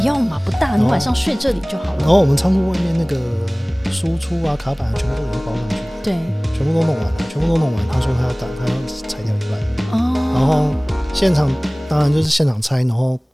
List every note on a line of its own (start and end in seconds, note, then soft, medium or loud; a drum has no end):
0.00 0.32 C#2 medium
0.00 0.84 F#3 medium
0.00 0.85 A#3 medium
0.00 0.86 C#4 medium
0.00 0.86 A#4 medium
0.00 0.49 E5 medium
0.15 ride medium
0.36 1.06 F#2 medium
0.51 0.61 F#5 loud
0.51 kick loud
0.51 ride medium
0.60 0.67 G#5 medium
0.69 0.89 F#5 loud
0.87 1.95 F#3 medium
0.87 1.96 A#3 medium
0.87 1.97 C#4 medium
0.87 1.60 F#5 loud
0.87 ride medium
0.91 1.97 A#4 medium
1.09 1.24 C#2 medium
1.09 kick medium
1.25 snare loud
1.25 open hi-hat medium
1.47 1.61 F#1 loud
1.47 snare soft
1.63 2.01 D#5 medium
1.63 ride medium
1.83 2.34 C#2 loud
1.83 snare soft
1.98 4.17 F#3 medium
1.98 4.18 A#3 medium
1.98 4.19 C#4 medium
1.98 4.56 C#5 medium
1.98 kick loud
1.98 ride medium
2.03 4.20 A#4 medium
2.37 3.28 C#2 medium
2.37 ride medium
2.74 snare loud
2.74 ride medium
2.95 ride soft
3.11 ride medium
3.32 3.82 F#2 medium
3.48 ride medium
3.69 kick medium
3.85 4.03 F#2 medium
3.85 snare loud
3.85 ride medium
4.06 4.45 C#2 medium
4.06 ride soft
4.22 ride medium
4.43 4.93 E1 medium
4.43 snare soft
4.60 ride medium
4.80 kick medium
4.94 5.35 G#1 loud
4.94 6.76 G#3 medium
4.94 6.77 B3 medium
4.94 6.78 D#4 medium
4.94 5.16 G#4 medium
4.94 kick loud
4.94 ride medium
4.98 6.79 A#4 loud
5.17 ride soft
5.33 6.24 D#1 medium
5.33 5.53 D#4 loud
5.33 ride medium
5.55 snare soft
5.70 5.82 D#5 loud
5.70 snare loud
5.70 ride medium
6.07 6.27 G#4 medium
6.07 ride medium
6.28 6.98 G#2 medium
6.44 6.64 D#4 medium
6.44 kick loud
6.44 ride medium
6.80 7.88 G#3 medium
6.80 7.89 B3 medium
6.80 7.89 D#4 medium
6.80 6.93 D#5 medium
6.80 ride medium
6.84 7.90 A#4 medium
7.02 7.17 D#2 medium
7.02 kick loud
7.18 7.38 G#4 medium
7.18 snare loud
7.18 open hi-hat medium
7.39 7.54 G#1 loud
7.39 snare soft
7.55 7.75 D#4 medium
7.55 ride medium
7.77 8.32 D#2 loud
7.77 snare medium
7.90 10.10 G#3 medium
7.90 10.10 B3 medium
7.90 10.11 D#4 medium
7.90 8.04 D#5 medium
7.90 kick loud
7.90 ride medium
7.94 10.12 A#4 medium
8.30 9.21 D#1 medium
8.30 8.49 G#4 medium
8.30 ride medium
8.67 8.86 D#4 loud
8.67 snare loud
8.67 ride medium
8.87 ride soft
9.04 9.15 D#5 medium
9.04 ride medium
9.24 9.75 G#2 medium
9.41 9.60 G#4 medium
9.41 ride medium
9.62 kick medium
9.78 9.96 G#2 medium
9.78 9.97 D#4 loud
9.78 snare loud
9.78 ride medium
9.98 10.37 D#2 medium
9.98 ride soft
10.14 10.85 G#3 medium
10.14 10.85 B3 medium
10.14 10.85 D#4 medium
10.14 10.86 G#4 medium
10.14 10.26 D#5 medium
10.14 ride medium
10.36 10.86 F#1 medium
10.36 snare soft
10.52 10.71 G#4 medium
10.52 ride medium
10.73 kick medium
10.87 11.28 F#1 loud
10.87 12.25 F#3 medium
10.87 12.25 A#3 medium
10.87 12.25 C#4 medium
10.87 11.08 D#4 loud
10.87 kick loud
10.87 ride medium
10.91 12.25 A#4 loud
11.10 ride soft
11.25 12.17 C#2 medium
11.25 11.37 D#5 loud
11.25 ride medium
11.48 snare soft
11.62 11.82 G#4 medium
11.62 snare loud
11.62 ride medium
11.99 12.19 D#4 loud
11.99 ride medium
12.21 12.25 F#2 medium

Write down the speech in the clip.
不用嘛，不大，你晚上睡这里就好了。然后我们仓库外面那个输出啊、卡板啊，全部都已经包上去了，对，全部都弄完了，全部都弄完。他说他要打，他要裁掉一半，哦，然后现场当然就是现场拆，然后